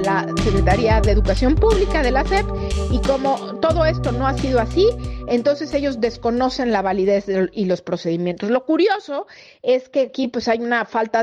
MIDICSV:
0, 0, Header, 1, 4, 480
1, 0, Start_track
1, 0, Tempo, 666667
1, 750, Time_signature, 4, 2, 24, 8
1, 7950, End_track
2, 0, Start_track
2, 0, Title_t, "Tonewheel organ"
2, 0, Program_c, 0, 16
2, 0, Note_on_c, 0, 52, 90
2, 0, Note_on_c, 0, 64, 84
2, 0, Note_on_c, 0, 67, 79
2, 0, Note_on_c, 0, 74, 103
2, 716, Note_off_c, 0, 52, 0
2, 724, Note_off_c, 0, 64, 0
2, 734, Note_off_c, 0, 67, 0
2, 737, Note_on_c, 0, 55, 91
2, 743, Note_off_c, 0, 74, 0
2, 747, Note_on_c, 0, 67, 78
2, 758, Note_on_c, 0, 69, 81
2, 767, Note_on_c, 0, 79, 101
2, 813, Note_off_c, 0, 55, 0
2, 818, Note_off_c, 0, 67, 0
2, 824, Note_off_c, 0, 69, 0
2, 828, Note_off_c, 0, 79, 0
2, 1106, Note_on_c, 0, 55, 84
2, 1125, Note_on_c, 0, 67, 77
2, 1144, Note_on_c, 0, 69, 75
2, 1166, Note_on_c, 0, 74, 94
2, 2634, Note_off_c, 0, 55, 0
2, 2643, Note_off_c, 0, 67, 0
2, 2653, Note_off_c, 0, 69, 0
2, 2654, Note_on_c, 0, 47, 92
2, 2663, Note_on_c, 0, 59, 84
2, 2664, Note_off_c, 0, 74, 0
2, 2672, Note_on_c, 0, 66, 85
2, 2684, Note_on_c, 0, 74, 107
2, 3011, Note_off_c, 0, 47, 0
2, 3015, Note_off_c, 0, 59, 0
2, 3020, Note_off_c, 0, 66, 0
2, 3026, Note_off_c, 0, 74, 0
2, 3047, Note_on_c, 0, 59, 79
2, 3064, Note_on_c, 0, 66, 79
2, 3084, Note_on_c, 0, 74, 95
2, 4564, Note_off_c, 0, 59, 0
2, 4572, Note_off_c, 0, 66, 0
2, 4579, Note_on_c, 0, 54, 79
2, 4582, Note_off_c, 0, 74, 0
2, 4587, Note_on_c, 0, 66, 78
2, 4595, Note_on_c, 0, 70, 77
2, 4606, Note_on_c, 0, 78, 91
2, 4654, Note_off_c, 0, 54, 0
2, 4658, Note_off_c, 0, 66, 0
2, 4663, Note_off_c, 0, 70, 0
2, 4668, Note_off_c, 0, 78, 0
2, 4945, Note_on_c, 0, 54, 81
2, 4962, Note_on_c, 0, 66, 71
2, 4982, Note_on_c, 0, 70, 72
2, 5000, Note_on_c, 0, 73, 90
2, 6473, Note_off_c, 0, 54, 0
2, 6481, Note_off_c, 0, 66, 0
2, 6492, Note_off_c, 0, 70, 0
2, 6501, Note_off_c, 0, 73, 0
2, 7950, End_track
3, 0, Start_track
3, 0, Title_t, "Upright bass"
3, 0, Program_c, 1, 32
3, 274, Note_on_c, 1, 28, 83
3, 398, Note_off_c, 1, 28, 0
3, 417, Note_on_c, 1, 35, 79
3, 501, Note_off_c, 1, 35, 0
3, 514, Note_on_c, 1, 40, 92
3, 638, Note_off_c, 1, 40, 0
3, 750, Note_on_c, 1, 31, 92
3, 1712, Note_off_c, 1, 31, 0
3, 1712, Note_on_c, 1, 33, 82
3, 1837, Note_off_c, 1, 33, 0
3, 1856, Note_on_c, 1, 38, 89
3, 1940, Note_off_c, 1, 38, 0
3, 1955, Note_on_c, 1, 38, 82
3, 2078, Note_off_c, 1, 38, 0
3, 2672, Note_on_c, 1, 35, 95
3, 3613, Note_off_c, 1, 35, 0
3, 4115, Note_on_c, 1, 35, 78
3, 4239, Note_off_c, 1, 35, 0
3, 4257, Note_on_c, 1, 30, 79
3, 4341, Note_off_c, 1, 30, 0
3, 4353, Note_on_c, 1, 30, 88
3, 4478, Note_off_c, 1, 30, 0
3, 4593, Note_on_c, 1, 30, 91
3, 5533, Note_off_c, 1, 30, 0
3, 5792, Note_on_c, 1, 34, 74
3, 6493, Note_off_c, 1, 34, 0
3, 7950, End_track
4, 0, Start_track
4, 0, Title_t, "Drums"
4, 29, Note_on_c, 9, 42, 63
4, 101, Note_off_c, 9, 42, 0
4, 267, Note_on_c, 9, 42, 86
4, 279, Note_on_c, 9, 38, 105
4, 339, Note_off_c, 9, 42, 0
4, 351, Note_off_c, 9, 38, 0
4, 412, Note_on_c, 9, 42, 40
4, 484, Note_off_c, 9, 42, 0
4, 507, Note_on_c, 9, 42, 66
4, 519, Note_on_c, 9, 38, 35
4, 579, Note_off_c, 9, 42, 0
4, 591, Note_off_c, 9, 38, 0
4, 652, Note_on_c, 9, 36, 92
4, 724, Note_off_c, 9, 36, 0
4, 746, Note_on_c, 9, 42, 81
4, 749, Note_on_c, 9, 36, 102
4, 818, Note_off_c, 9, 42, 0
4, 821, Note_off_c, 9, 36, 0
4, 902, Note_on_c, 9, 38, 36
4, 974, Note_off_c, 9, 38, 0
4, 985, Note_on_c, 9, 42, 63
4, 1057, Note_off_c, 9, 42, 0
4, 1132, Note_on_c, 9, 36, 88
4, 1204, Note_off_c, 9, 36, 0
4, 1227, Note_on_c, 9, 42, 79
4, 1239, Note_on_c, 9, 38, 104
4, 1299, Note_off_c, 9, 42, 0
4, 1311, Note_off_c, 9, 38, 0
4, 1371, Note_on_c, 9, 42, 44
4, 1443, Note_off_c, 9, 42, 0
4, 1467, Note_on_c, 9, 42, 57
4, 1539, Note_off_c, 9, 42, 0
4, 1623, Note_on_c, 9, 38, 37
4, 1695, Note_off_c, 9, 38, 0
4, 1707, Note_on_c, 9, 42, 82
4, 1779, Note_off_c, 9, 42, 0
4, 1947, Note_on_c, 9, 46, 75
4, 2019, Note_off_c, 9, 46, 0
4, 2091, Note_on_c, 9, 36, 88
4, 2163, Note_off_c, 9, 36, 0
4, 2185, Note_on_c, 9, 42, 78
4, 2197, Note_on_c, 9, 38, 105
4, 2257, Note_off_c, 9, 42, 0
4, 2269, Note_off_c, 9, 38, 0
4, 2341, Note_on_c, 9, 38, 51
4, 2413, Note_off_c, 9, 38, 0
4, 2427, Note_on_c, 9, 42, 61
4, 2499, Note_off_c, 9, 42, 0
4, 2667, Note_on_c, 9, 42, 73
4, 2669, Note_on_c, 9, 36, 101
4, 2739, Note_off_c, 9, 42, 0
4, 2741, Note_off_c, 9, 36, 0
4, 2909, Note_on_c, 9, 42, 61
4, 2921, Note_on_c, 9, 38, 49
4, 2981, Note_off_c, 9, 42, 0
4, 2993, Note_off_c, 9, 38, 0
4, 3149, Note_on_c, 9, 42, 78
4, 3161, Note_on_c, 9, 38, 100
4, 3221, Note_off_c, 9, 42, 0
4, 3233, Note_off_c, 9, 38, 0
4, 3294, Note_on_c, 9, 42, 41
4, 3366, Note_off_c, 9, 42, 0
4, 3390, Note_on_c, 9, 42, 56
4, 3462, Note_off_c, 9, 42, 0
4, 3535, Note_on_c, 9, 42, 40
4, 3607, Note_off_c, 9, 42, 0
4, 3630, Note_on_c, 9, 36, 96
4, 3630, Note_on_c, 9, 42, 73
4, 3702, Note_off_c, 9, 36, 0
4, 3702, Note_off_c, 9, 42, 0
4, 3870, Note_on_c, 9, 42, 58
4, 3942, Note_off_c, 9, 42, 0
4, 4113, Note_on_c, 9, 42, 77
4, 4125, Note_on_c, 9, 38, 96
4, 4185, Note_off_c, 9, 42, 0
4, 4197, Note_off_c, 9, 38, 0
4, 4256, Note_on_c, 9, 42, 41
4, 4328, Note_off_c, 9, 42, 0
4, 4350, Note_on_c, 9, 42, 58
4, 4362, Note_on_c, 9, 38, 33
4, 4422, Note_off_c, 9, 42, 0
4, 4434, Note_off_c, 9, 38, 0
4, 4493, Note_on_c, 9, 36, 85
4, 4565, Note_off_c, 9, 36, 0
4, 4587, Note_on_c, 9, 42, 74
4, 4590, Note_on_c, 9, 36, 86
4, 4659, Note_off_c, 9, 42, 0
4, 4662, Note_off_c, 9, 36, 0
4, 4746, Note_on_c, 9, 38, 33
4, 4818, Note_off_c, 9, 38, 0
4, 4832, Note_on_c, 9, 42, 59
4, 4904, Note_off_c, 9, 42, 0
4, 4974, Note_on_c, 9, 36, 84
4, 5046, Note_off_c, 9, 36, 0
4, 5071, Note_on_c, 9, 42, 70
4, 5083, Note_on_c, 9, 38, 92
4, 5143, Note_off_c, 9, 42, 0
4, 5155, Note_off_c, 9, 38, 0
4, 5215, Note_on_c, 9, 42, 39
4, 5287, Note_off_c, 9, 42, 0
4, 5311, Note_on_c, 9, 42, 57
4, 5383, Note_off_c, 9, 42, 0
4, 5467, Note_on_c, 9, 38, 37
4, 5539, Note_off_c, 9, 38, 0
4, 5549, Note_on_c, 9, 42, 78
4, 5621, Note_off_c, 9, 42, 0
4, 5789, Note_on_c, 9, 46, 70
4, 5861, Note_off_c, 9, 46, 0
4, 5934, Note_on_c, 9, 36, 84
4, 6006, Note_off_c, 9, 36, 0
4, 6027, Note_on_c, 9, 42, 75
4, 6039, Note_on_c, 9, 38, 97
4, 6099, Note_off_c, 9, 42, 0
4, 6111, Note_off_c, 9, 38, 0
4, 6184, Note_on_c, 9, 38, 49
4, 6256, Note_off_c, 9, 38, 0
4, 6268, Note_on_c, 9, 42, 57
4, 6280, Note_on_c, 9, 38, 73
4, 6340, Note_off_c, 9, 42, 0
4, 6340, Note_on_c, 9, 42, 54
4, 6352, Note_off_c, 9, 38, 0
4, 6352, Note_on_c, 9, 38, 73
4, 6412, Note_off_c, 9, 42, 0
4, 6412, Note_on_c, 9, 42, 57
4, 6424, Note_off_c, 9, 38, 0
4, 6424, Note_on_c, 9, 38, 79
4, 6458, Note_off_c, 9, 42, 0
4, 6458, Note_on_c, 9, 42, 56
4, 6469, Note_off_c, 9, 38, 0
4, 6469, Note_on_c, 9, 38, 75
4, 6530, Note_off_c, 9, 42, 0
4, 6541, Note_off_c, 9, 38, 0
4, 7950, End_track
0, 0, End_of_file